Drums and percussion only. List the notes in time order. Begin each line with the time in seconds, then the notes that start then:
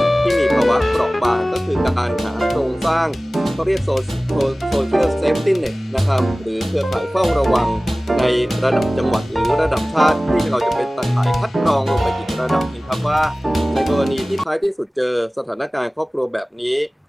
0.18 kick
0.30 kick, hi-hat pedal, ride
0.50 ride
0.61 kick, ride
0.81 kick, crash
0.93 hi-hat pedal
1.24 kick, ride
1.55 kick, hi-hat pedal, ride
1.75 kick
1.87 ride
2.18 kick, snare, hi-hat pedal, ride
2.38 snare
2.50 kick, ride
2.82 kick, snare, hi-hat pedal, ride
3.13 kick, ride
3.33 ride
3.45 kick, snare, hi-hat pedal
3.77 kick, ride
3.97 ride
4.08 kick, snare, hi-hat pedal
4.29 kick, ride
4.40 kick, ride
4.60 ride
4.72 kick, snare, hi-hat pedal, ride
5.03 kick, ride
5.34 kick, snare, hi-hat pedal, ride
5.55 ride
5.66 kick, ride
5.97 kick, snare, hi-hat pedal, ride
6.18 ride
6.29 kick
6.61 kick, snare, hi-hat pedal, ride
6.81 ride
6.92 kick, ride
7.23 kick, snare, hi-hat pedal, ride
7.44 ride
7.55 kick, ride
7.76 kick
7.87 kick, snare, hi-hat pedal, ride
8.07 ride
8.19 kick, ride
8.50 kick, snare, hi-hat pedal, ride
8.82 kick, ride
9.13 kick, snare, hi-hat pedal, ride
9.45 kick, ride
9.65 kick
9.76 kick, snare, hi-hat pedal, ride
10.08 kick, snare, ride
10.28 kick
10.39 snare, hi-hat pedal, ride
10.60 ride
10.71 kick, ride
11.02 kick, snare, hi-hat pedal, ride
11.23 ride
11.34 kick, ride
11.65 snare, hi-hat pedal
11.85 snare
11.97 kick, crash
12.28 kick, snare, hi-hat pedal, ride
12.49 ride
12.60 kick, ride
12.92 kick, snare, hi-hat pedal, ride
13.23 kick, ride
13.55 kick, snare, hi-hat pedal, ride
13.75 snare
13.86 kick, ride
14.06 ride
14.17 kick, snare, hi-hat pedal, ride
14.28 snare
14.38 snare, ride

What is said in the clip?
ที่มีภาวะเปราะบางก็คือการหาโครงสร้างเขาเรียก social safety net นะครับหรือเครือข่ายเฝ้าระวัง ในระดับจังหวัดหรือระดับชาติที่เราจะเป็นตะข่ายคัดกรองลงไปอีกระดับหนึ่งครับว่าในกรณีที่ท้ายที่สุดเจอสถานการณ์ครอบครัวแบบนี้